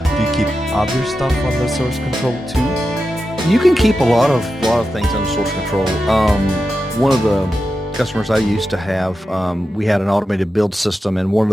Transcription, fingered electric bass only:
X:1
M:3/4
L:1/8
Q:1/4=145
K:G
V:1 name="Fingered electric bass" clef=bass
D,,4 A,,,2 | D,,4 A,,,2 | A,,,4 E,,2 | A,,,4 E,,2 |
G,,,4 D,,2 | G,,,4 D,,2 | G,,,4 F,,,2 | z6 |]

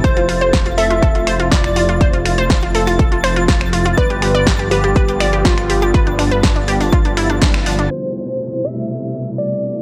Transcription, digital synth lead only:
X:1
M:4/4
L:1/8
Q:1/4=122
K:Am
V:1 name="Digital synth lead"
c3 e3 d2- | d z6 z | B3 G3 F2- | F z6 z |
c3 e3 d2 |]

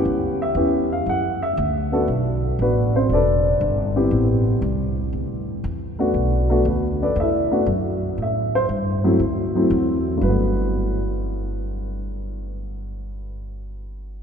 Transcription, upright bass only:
X:1
M:4/4
L:1/8
Q:"Swing" 1/4=118
K:G
V:1 name="Upright bass" clef=bass
^C,,2 E,,2 F,,2 D,,2 | B,,,2 A,,,2 E,,,2 G,,,2 | A,,,2 C,,2 D,,2 E,,2 | B,,,2 D,,2 E,,2 F,,2 |
A,,2 G,,2 D,,2 E,,2 | G,,,8- | G,,,8 |]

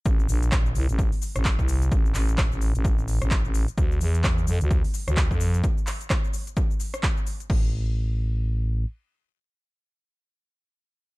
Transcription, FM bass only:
X:1
M:4/4
L:1/16
Q:"Swing 16ths" 1/4=129
K:Dm
V:1 name="FM bass" clef=bass
A,,,2 B,,,4 C,, A,,,2 z2 A,,,2 C,,3 | A,,,2 A,,,3 A,,,2 A,,,4 A,,,2 A,,,2 z | D,,2 E,,4 F,, D,,2 z2 D,,2 F,,3 | z16 |
A,,,12 z4 | z16 |]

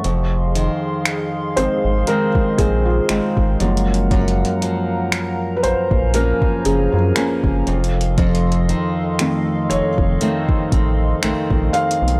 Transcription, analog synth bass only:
X:1
M:4/4
L:1/16
Q:"Swing 16ths" 1/4=59
K:Fphr
V:1 name="Analog synth bass" clef=bass
F,,,3 z3 A,,, A,,, z2 B,,,2 A,,, A,,, G,,,2- | G,,,2 z4 B,,, B,,,2 z G,,, G,, z G,,, F,,,2- | F,,,3 z3 F,,, F,,, z2 =A,,,2 B,,, B,,, z _C,, |]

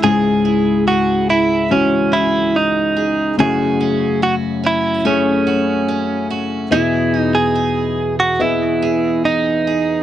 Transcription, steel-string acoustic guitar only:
X:1
M:4/4
L:1/8
Q:1/4=72
K:C#m
V:1 name="Steel-string acoustic guitar"
[C,CEG] E G E C G2 G | [F,,F] C F C A, F C F | [E,G] D G2 B, G D G |]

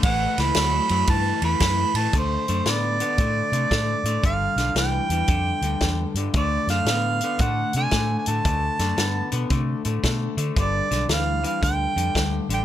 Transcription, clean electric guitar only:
X:1
M:4/4
L:1/8
Q:"Swing" 1/4=114
K:G
V:1 name="Clean electric guitar" clef=bass
[A,,E,] [A,,E,] [A,,F,] [A,,F,] [A,,E,] [A,,E,] [A,,E,] [A,,E,] | [D,A,] [D,A,] [D,B,] [D,B,] [D,A,] [D,A,] [D,A,] [D,A,] | [G,,D,] [G,,D,] [G,,E,] [G,,E,] [G,,D,] [G,,D,] [G,,D,] [G,,D,] | [D,A,] [D,A,] [D,B,] [D,B,] [D,A,] [D,A,] [D,A,] [D,A,] |
[D,A,] [D,A,] [D,B,] [D,B,] [D,A,] [D,A,] [D,A,] [D,A,] | [G,,D,] [G,,D,] [G,,E,] [G,,E,] [G,,D,] [G,,D,] [G,,D,] [G,,D,] |]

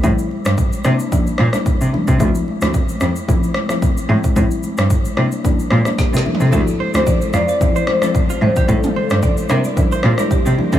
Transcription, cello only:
X:1
M:4/4
L:1/16
Q:"Swing 16ths" 1/4=111
K:Dm
V:1 name="Cello" clef=bass
A,,3 G,,3 C,4 B,,3 C,2 C, | D,,3 D,,3 F,,3 z4 z A,,2 | A,,3 G,,3 C,4 B,,3 C,2 C, | D,,3 D,,3 F,,3 z4 z A,,2 |
A,,3 G,,3 C,4 B,,3 C,2 C, |]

